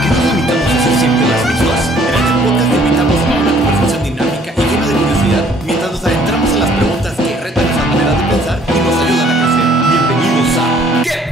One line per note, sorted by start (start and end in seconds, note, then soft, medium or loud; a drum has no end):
0.00 0.11 G5 loud
0.10 0.28 E1 loud
0.10 0.29 E2 medium
0.10 0.29 E3 loud
0.10 0.29 G5 loud
0.10 kick loud
0.10 snare loud
0.10 crash medium
0.29 0.47 E1 medium
0.29 0.45 E2 medium
0.29 0.51 G5 medium
0.48 0.67 D5 loud
0.48 snare loud
0.48 crash medium
0.66 1.18 B1 loud
0.66 1.20 B2 medium
0.66 1.21 B3 loud
0.66 0.85 G5 loud
0.66 kick loud
0.84 1.04 G5 medium
0.84 snare loud
0.84 crash medium
1.06 1.26 G5 medium
1.21 1.40 A1 medium
1.21 1.40 A2 loud
1.21 1.40 A3 loud
1.21 snare loud
1.21 crash medium
1.25 1.42 D5 loud
1.41 1.58 E1 medium
1.41 1.56 E2 medium
1.41 1.59 G5 loud
1.59 1.77 E1 loud
1.59 1.76 E2 loud
1.59 1.77 E3 loud
1.59 1.78 G5 loud
1.59 kick loud
1.59 snare loud
1.59 crash medium
1.77 1.95 E1 medium
1.77 1.93 E2 medium
1.77 1.97 G5 loud
1.96 2.14 D5 medium
1.96 snare loud
1.96 crash medium
2.13 2.67 B1 loud
2.13 2.70 B2 loud
2.13 2.70 B3 loud
2.13 2.33 E5 loud
2.13 kick loud
2.35 snare medium
2.70 3.06 D2 medium
2.70 3.08 D3 loud
2.70 3.08 D4 loud
2.70 snare medium
2.91 snare loud
3.08 3.26 E1 medium
3.08 3.27 E2 loud
3.08 3.27 E3 loud
3.08 kick loud
3.08 snare loud
3.08 crash loud
3.25 3.61 D2 medium
3.25 3.63 D3 medium
3.25 3.63 D4 loud
3.45 snare loud
3.45 open hi-hat medium
3.63 3.82 G1 medium
3.63 3.82 G2 loud
3.63 3.83 G3 medium
3.63 kick medium
3.73 kick medium
3.82 kick loud
3.82 snare loud
3.82 open hi-hat medium
4.01 kick medium
4.19 muted picked electric bass stroke soft
4.19 muted distorted electric guitar stroke medium
4.19 snare loud
4.19 open hi-hat medium
4.57 4.74 E1 loud
4.57 4.76 E2 medium
4.57 4.77 E3 loud
4.57 kick loud
4.57 snare loud
4.57 open hi-hat medium
4.75 5.10 D2 medium
4.75 5.13 D3 medium
4.75 5.13 D4 loud
4.94 snare loud
4.94 open hi-hat medium
5.12 5.30 G1 loud
5.12 5.31 G2 medium
5.12 5.32 G3 medium
5.12 kick medium
5.22 kick medium
5.31 kick loud
5.31 snare loud
5.31 open hi-hat medium
5.50 kick medium
5.68 muted picked electric bass stroke soft
5.68 muted distorted electric guitar stroke medium
5.68 snare loud
5.68 open hi-hat medium
6.05 6.24 E1 loud
6.05 6.25 E2 loud
6.05 6.26 E3 loud
6.05 kick loud
6.05 snare loud
6.05 open hi-hat medium
6.24 6.60 D2 medium
6.24 6.63 D3 medium
6.24 6.63 D4 loud
6.42 snare loud
6.42 open hi-hat medium
6.62 6.80 G1 medium
6.62 6.81 G2 medium
6.62 6.81 G3 loud
6.62 kick medium
6.71 kick medium
6.80 kick loud
6.80 snare loud
6.80 open hi-hat medium
7.00 kick medium
7.18 muted picked electric bass stroke soft
7.18 muted distorted electric guitar stroke medium
7.18 snare loud
7.18 open hi-hat medium
7.55 7.73 E1 loud
7.55 7.75 E2 medium
7.55 7.75 E3 loud
7.55 kick loud
7.55 snare loud
7.55 open hi-hat medium
7.74 8.09 D2 medium
7.74 8.12 D3 medium
7.74 8.13 D4 loud
7.93 snare loud
7.93 open hi-hat medium
8.12 8.30 G1 loud
8.12 8.30 G2 medium
8.12 8.30 G3 loud
8.12 kick medium
8.31 kick loud
8.31 snare loud
8.31 open hi-hat medium
8.49 kick medium
8.68 9.03 E2 medium
8.68 9.05 E3 medium
8.68 9.05 E4 loud
8.68 9.05 B4 loud
8.68 snare loud
8.68 open hi-hat medium
8.87 snare medium
9.04 9.42 E2 loud
9.04 9.43 B2 loud
9.04 9.43 E3 loud
9.04 9.26 G#5 loud
9.24 9.46 F#5 loud
9.42 9.61 E2 medium
9.42 9.61 B2 medium
9.42 9.62 E3 medium
9.42 9.81 E5 loud
9.61 9.79 E2 medium
9.61 9.80 B2 loud
9.61 9.80 E3 medium
9.80 10.17 E2 loud
9.80 10.18 B2 loud
9.80 10.18 E3 loud
9.80 10.11 E5 loud
10.10 10.19 B4 medium
10.18 10.36 E2 medium
10.18 10.37 B2 medium
10.18 10.38 E3 medium
10.18 10.59 C#5 medium
10.38 10.54 E2 loud
10.38 10.54 B2 medium
10.38 10.55 E3 medium
10.55 10.91 E2 loud
10.55 10.92 B2 loud
10.55 10.92 E3 loud
10.55 11.04 B4 medium
10.92 11.04 E2 medium
10.92 11.04 B2 medium
10.92 11.04 E3 loud